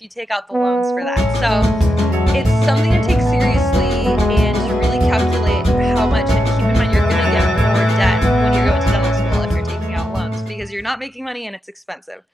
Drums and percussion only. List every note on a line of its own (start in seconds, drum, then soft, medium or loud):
1.17 kick medium
1.17 cross-stick medium
1.17 closed hi-hat medium
1.34 cross-stick medium
1.48 closed hi-hat medium
1.62 kick medium
1.62 cross-stick medium
1.62 closed hi-hat soft
1.81 kick medium
1.81 closed hi-hat medium
1.97 cross-stick medium
2.12 closed hi-hat soft
2.27 kick medium
2.27 cross-stick medium
2.27 closed hi-hat soft
2.45 kick medium
2.45 closed hi-hat medium
2.62 cross-stick medium
2.76 cross-stick medium
2.76 closed hi-hat soft
2.90 kick medium
2.90 closed hi-hat soft
3.08 kick medium
3.08 cross-stick medium
3.08 closed hi-hat medium
3.40 cross-stick medium
3.40 closed hi-hat soft
3.54 kick medium
3.73 kick medium
3.73 cross-stick medium
3.73 closed hi-hat medium
3.90 cross-stick medium
4.04 closed hi-hat soft
4.18 kick medium
4.18 cross-stick medium
4.37 kick loud
4.37 closed hi-hat medium
4.54 cross-stick medium
4.68 closed hi-hat soft
4.82 kick medium
4.82 cross-stick medium
4.82 closed hi-hat soft
5.00 kick medium
5.00 closed hi-hat medium
5.18 cross-stick medium
5.31 cross-stick medium
5.31 closed hi-hat soft
5.46 kick medium
5.46 closed hi-hat soft
5.64 kick medium
5.64 cross-stick medium
5.64 closed hi-hat medium
5.95 cross-stick medium
5.95 closed hi-hat soft
6.11 kick medium
6.29 kick medium
6.29 cross-stick medium
6.29 closed hi-hat medium
6.45 cross-stick medium
6.60 closed hi-hat soft
6.75 kick medium
6.75 cross-stick medium
6.75 closed hi-hat soft
6.93 kick medium
6.93 closed hi-hat medium
7.10 cross-stick medium
7.24 closed hi-hat soft
7.39 kick medium
7.39 cross-stick medium
7.39 closed hi-hat soft
7.57 kick medium
7.57 closed hi-hat medium
7.74 cross-stick medium
7.88 cross-stick medium
7.88 closed hi-hat soft
8.03 kick medium
8.03 closed hi-hat soft
8.21 kick medium
8.21 cross-stick medium
8.21 closed hi-hat medium
8.53 cross-stick medium
8.53 closed hi-hat soft
8.68 kick medium
8.86 kick medium
8.86 cross-stick medium
8.86 closed hi-hat medium
9.03 cross-stick medium
9.17 closed hi-hat soft
9.32 kick medium
9.32 cross-stick medium
9.50 kick medium
9.50 closed hi-hat medium
9.67 cross-stick medium
9.82 closed hi-hat soft
9.96 kick medium
9.96 cross-stick medium
9.96 closed hi-hat soft
10.15 kick medium
10.15 closed hi-hat medium
10.32 cross-stick medium
10.46 cross-stick medium
10.46 closed hi-hat soft
10.61 kick medium
10.61 closed hi-hat soft
10.79 kick medium
10.79 cross-stick medium
10.79 closed hi-hat medium
11.10 cross-stick medium
11.10 closed hi-hat soft
11.25 kick medium